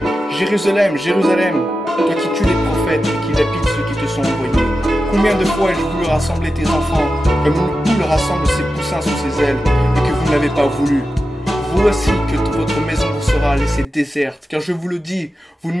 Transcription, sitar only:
0.06 A4
1.87 E4
2.16 G#4
2.47 A4
3.07 A4
3.36 C#5
3.66 B4
3.97 A4
4.27 A4
4.57 B4
4.88 G#4
5.17 F#4
5.48 E4
6.69 E4
6.98 G#4
7.28 A4
7.89 A4
8.17 C#5
8.48 B4
8.78 A4
9.08 A4
9.38 B4
9.67 G#4
9.96 F#4
10.27 E4
11.46 F#4
11.78 G#4
12.08 A4
12.69 A4
13.00 C#5
13.28 B4
13.60 A4

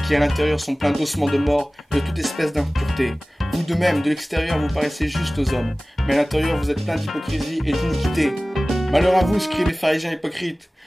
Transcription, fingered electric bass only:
Already playing: D#2
0.18 C#2
0.30 D#2
0.82 G2
0.95 muted fingered electric bass stroke
1.14 G2
1.92 D#2
2.57 D#2
2.76 C#2
2.89 D#2
3.41 G2
3.54 muted fingered electric bass stroke
3.73 G2
4.51 D#2
5.15 D#2
5.34 G1
5.47 G#1
5.99 C2
6.31 C2
6.76 G#2
6.95 G#2
7.28 G#1
7.60 C2
7.73 A#1
7.92 C#2
8.05 D#2
8.56 C#2
8.70 C#2
9.22 A#1
9.53 muted fingered electric bass stroke

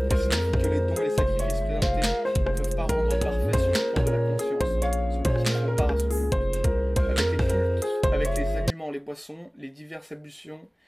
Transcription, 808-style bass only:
0.11 C2
0.32 F2
0.54 F2
1.18 F1
1.61 G#1
1.71 F1
1.82 F1
2.36 F1
2.89 A#1
3.21 A#1
3.43 A#2
3.54 F2
3.96 A#2
4.61 A#1
5.25 A#2
5.79 C#2
6.32 F1
6.64 C2
6.96 C2
7.18 F2
7.39 F2
8.03 F1
8.46 G#1
8.57 F1

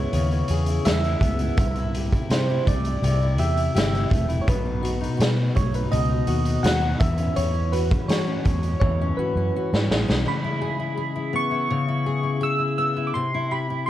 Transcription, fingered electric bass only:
0.13 D#2
0.49 E2
0.86 E2
1.21 C#2
1.58 C2
2.30 C3
2.67 C2
3.02 C2
3.39 E2
3.76 G1
4.11 E1
4.48 B1
5.19 B2
5.57 B1
5.92 C#2
6.27 D#2
6.64 D#2
7.01 E2
7.37 E2
8.08 E3
8.46 E2
8.81 E2
9.18 muted fingered electric bass stroke
9.36 F#2
9.73 G#2
9.90 A1
10.09 B1

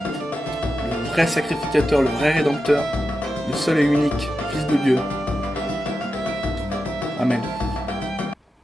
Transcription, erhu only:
Already playing: F5
0.20 D5
0.33 E5
0.93 F5
1.37 G5
1.50 A5
1.80 F5
2.07 G5
2.53 F5
2.66 E5
3.23 C5
3.95 D5
4.40 F5
4.70 G5
4.98 D5
5.55 E5
6.00 F5
6.13 E5
6.72 D5
6.87 E5
7.32 A5
7.89 G5

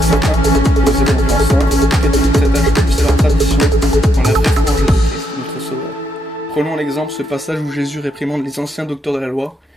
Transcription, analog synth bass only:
0.02 A1
0.13 A1
0.34 A1
0.44 A1
0.55 A1
0.76 A1
0.87 A1
0.97 A1
1.18 A1
1.29 G1
1.39 A1
1.61 A1
1.71 A1
1.82 A1
2.03 A1
2.13 A1
2.24 A1
2.45 A1
2.56 A1
2.66 A1
2.87 G1
2.98 C#2
3.08 C#2
3.30 A1
3.40 A1
3.51 A1
3.72 A1
3.82 A1
3.93 A1
4.14 A1
4.25 A2
4.35 A1
4.56 A1
4.67 A1
4.77 G1
4.88 A1

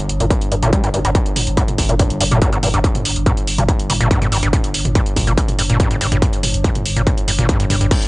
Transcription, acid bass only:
0.20 A#2
0.31 G2
0.52 G2
0.63 A#2
0.73 G3
0.84 G2
0.94 G2
1.05 G2
1.15 G2
1.57 G2
1.89 A#2
2.00 G2
2.21 G2
2.32 A#2
2.42 G2
2.53 G2
2.63 G2
2.74 G2
2.84 G2
3.26 G2
3.58 A#2
3.69 G2
3.90 G2
4.01 A#2
4.11 G2
4.22 G2
4.32 G2
4.43 G2
4.53 G2
4.95 G2
5.27 A#2
5.38 G2
5.59 G2
5.70 A#2
5.80 G2
5.91 G2
6.01 G2
6.12 G2
6.22 G2
6.64 G2
6.96 A#2
7.07 G2
7.28 G2
7.39 A#2
7.49 G2
7.60 G2
7.70 G2
7.81 G2
7.91 G2

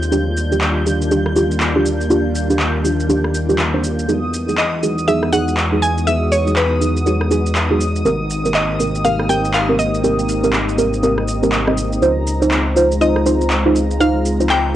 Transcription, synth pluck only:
4.58 D#5
5.08 E5
5.33 F#5
5.82 G#5
6.07 E5
6.32 C#5
6.57 B4
8.55 D#5
9.05 F5
9.29 G5
9.54 F5
9.79 D#5
13.01 D#5
14.01 F5
14.50 G5

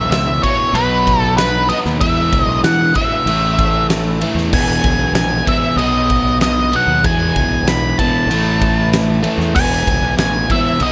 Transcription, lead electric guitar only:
0.11 E5
0.43 C#5
0.74 B4
1.19 A4
1.38 B4
1.69 D#5
2.01 E5
2.43 D#5
2.64 F#5
2.96 E5
4.54 G#5
5.15 G#5
5.48 E5
5.78 D#5
6.42 D#5
6.76 F#5
7.06 G#5
7.69 B5
7.99 A5
9.56 G#5
10.20 G#5
10.52 E5
10.83 D#5

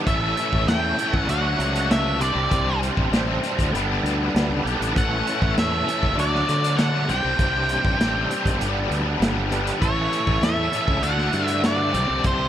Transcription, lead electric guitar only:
0.07 E5
0.69 G5
1.14 F#5
1.30 F#5
1.92 E5
2.22 D5
4.98 F#5
5.59 E5
6.20 D5
6.77 F#5
7.10 G5
9.82 C#5
10.44 E5
11.04 F#5
11.47 E5
11.66 D5
12.26 C5

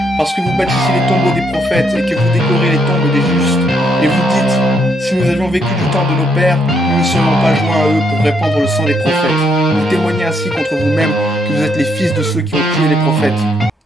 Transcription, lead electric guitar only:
Already playing: G5
0.68 F5
1.54 D#5
1.96 C5
2.40 A#4
3.68 C5
4.11 C5
6.69 G5
7.56 F5
8.43 D#5
8.87 C5
9.29 A#4
10.51 A#4
10.57 C5
11.01 C5
13.61 G5

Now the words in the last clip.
parce que vous bâtissez les tombeaux des prophètes et que vous décorez les tombes des justes, et vous dites, si nous avions vécu du temps de nos pères, nous ne serions pas joints à eux pour répandre le sang des prophètes. Vous témoignez ainsi contre vous-même que vous êtes les fils de ceux qui ont tué les prophètes.